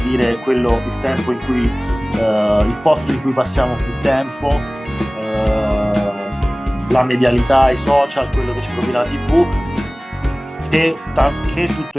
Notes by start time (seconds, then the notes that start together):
Already playing: D#2 A#2 A#3 D#4 C#5
0.00 D#3 F#3
0.09 C#2
0.19 D#3 F#3 A#3 D#4, snare, closed hi-hat, tambourine
0.23 D#5
0.43 D#3 F#3 A#3 D#4, closed hi-hat
0.57 D#2
0.66 G#1 G#2 D#3 G#3 B3 D#4, kick, closed hi-hat
0.72 D#5
0.92 closed hi-hat
1.05 F2 G#4, closed hi-hat
1.16 D#3 G#3 B3 D#4, snare, closed hi-hat, tambourine
1.39 F#1 F#2 C#3 F#3 A#3 C#4 F#4 G#4, closed hi-hat
1.54 closed hi-hat
1.63 F#2 C#3 F#3 A#3 C#4 F#4 A#4, kick, closed hi-hat
1.87 F#3 A#3 C#4 F#4, kick, closed hi-hat
2.01 F1, closed hi-hat
2.11 F#3 A#3 C#4 F#4 F#5, snare, closed hi-hat, tambourine
2.35 F#3 A#3 C#4 F#4, closed hi-hat
2.49 F#1, closed hi-hat
2.59 F#2 C#3 F#3 A#3 C#4 F#4, kick, closed hi-hat
2.84 closed hi-hat
2.96 D#2, snare, closed hi-hat
3.06 F#3 A#3 C#4 F#4, snare, closed hi-hat, tambourine
3.30 F#3 A#3 C#4 F#4, closed hi-hat
3.45 F#2
3.54 D#1 D#2 A#2 D#3 F#3 A#3 D#4 C#5, kick, closed hi-hat
3.77 D#3 F#3 A#3 D#4 C#5, kick, closed hi-hat
3.92 C#2
4.02 D#3 F#3 A#3 D#4 D#5, snare, closed hi-hat, tambourine
4.25 D#3 F#3 A#3 D#4, closed hi-hat
4.40 D#1
4.50 D#2 A#2 D#3 F#3 A#3 D#4 D#5, kick, closed hi-hat
4.75 closed hi-hat
4.86 C#2 C#5, snare, closed hi-hat
4.96 D#3 F#3 A#3 D#4, closed hi-hat, tambourine
5.00 snare
5.21 D#3 F#3 A#3 D#4 C#5, closed hi-hat
5.34 C2, closed hi-hat
5.44 C#2 C#3 G#3 C#4 F4 G#4 F5, kick, closed hi-hat
5.70 C#4 F4 G#4, kick, closed hi-hat
5.83 A#1, closed hi-hat
5.93 G#3 C#4 F4 G#4 F5, snare, closed hi-hat, tambourine
6.17 C#4 F4 G#4, closed hi-hat
6.32 C#2, closed hi-hat
6.40 C#3 G#3 C#4 F4 G#4, kick, closed hi-hat
6.66 kick, closed hi-hat
6.77 A#1, snare, closed hi-hat
6.88 G#3 C#4 F4 G#4, snare, closed hi-hat, tambourine
7.12 C#4 F4 G#4, closed hi-hat
7.26 C#2
7.37 D#1 D#2 A#2 D#3 F#3 A#3 D#4 C#5, kick, crash
7.60 D#3 F#3 A#3 D#4 C#5, kick, closed hi-hat
7.73 C#2
7.85 D#3 F#3 A#3 D#4 D#5, snare, closed hi-hat, tambourine
8.09 D#3 F#3 A#3 D#4, closed hi-hat
8.21 G1
8.33 G#1 G#2 D#3 G#3 B3 D#4 D#5, kick, closed hi-hat
8.58 closed hi-hat
8.69 F2 G#4, closed hi-hat
8.81 D#3 G#3 B3 D#4, snare, closed hi-hat, tambourine
9.04 F#1 F#2 C#3 F#3 A#3 C#4 F#4 G#4, closed hi-hat
9.17 closed hi-hat
9.27 F#2 C#3 F#3 A#3 C#4 F#4 A#4, kick, closed hi-hat
9.52 F#3 A#3 C#4 F#4, kick, closed hi-hat
9.65 F1, closed hi-hat
9.76 F#3 A#3 C#4 F#4 F#5, snare, closed hi-hat, tambourine
9.99 F#3 A#3 C#4 F#4, closed hi-hat
10.12 F#1, closed hi-hat
10.22 F#2 C#3 F#3 A#3 C#4 F#4, kick, closed hi-hat
10.49 closed hi-hat
10.59 D#2, closed hi-hat
10.72 F#3 A#3 C#4 F#4, snare, closed hi-hat, tambourine
10.95 F#3 A#3 C#4 F#4, closed hi-hat
11.06 F1
11.20 D#1 D#2 A#2 D#3 F#3 A#3 D#4 C#5, kick, closed hi-hat
11.44 D#3 F#3 A#3 D#4 C#5, kick, closed hi-hat
11.54 C#2
11.67 D#3 F#3 A#3 D#4 D#5, snare, closed hi-hat, tambourine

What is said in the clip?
dire quello, il tempo in cui, eh, il posto in cui passiamo più tempo, eh, la medialità, i social, quello che ci propone la TV, che, ta- che tutto